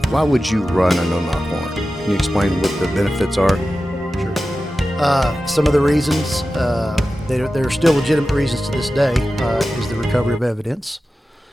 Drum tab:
SD |----o-------o---|----o-------o---|----o-------o---|
FT |o--o----o--o-o--|o--o----o--o-oo-|o--o----o--o-oo-|
BD |o-----o---o-----|o-----o-o-o-----|o-----o---o-----|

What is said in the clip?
Why would you run a no knock warrant? Can you explain what the benefits are? Sure. Uh, some of the reasons, uh, there, are still legitimate reasons to this day, uh, is the recovery of evidence.